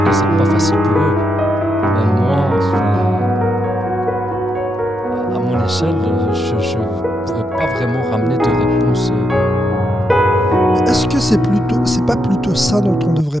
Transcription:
<<
  \new Staff \with { instrumentName = "Grand piano" } { \time 3/4 \key b \major \tempo 4 = 67 r2. | r2. | r2 <e'' b'' gis''' cis''''>4 | <dis' gis'>4 <gis' cis''>4 <gis' b'>8 <dis' fis'>8~ |
<dis' fis'>2~ <dis' fis'>8 r8 | }
  \new Staff \with { instrumentName = "Grand piano" } { \time 3/4 \key b \major g,16 e16 dis'16 gis'16 b'16 e'16 dis''16 e'16 g,16 fis16 des'16 bes'16 | gis,16 fis16 b16 ais'16 cis''16 fis'16 b'16 fis'16 cis''16 ais'16 b16 fis16 | fis,16 e16 b16 gis'16 cis''16 e'16 b'16 e'16 cis''16 gis'16 b16 e16 | b,,8 fis8 fis,8 gis,8 fis,8 fis8 |
b,,8 e8 b,8 cis8 b,8 e8 | }
>>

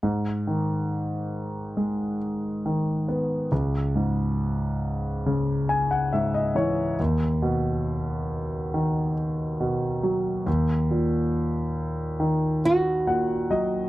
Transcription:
<<
  \new Staff \with { instrumentName = "Nylon-string guitar" } { \time 4/4 \key gis \minor \tempo 4 = 69 r1 | r1 | r1 | r2 r8 fis'4. | }
  \new Staff \with { instrumentName = "Grand piano" } { \time 4/4 \key gis \minor r1 | r2 r8 gis''16 fis''16 e''16 dis''16 cis''8 | r1 | r2. fis''8 dis''8 | }
  \new Staff \with { instrumentName = "Grand piano" } { \clef bass \time 4/4 \key gis \minor gis,8 dis4. gis4 dis8 b8 | cis,8 gis,4. cis4 gis,8 e8 | dis,8 b,4. dis4 b,8 fis8 | dis,8 ais,4. dis4 ais,8 fis8 | }
>>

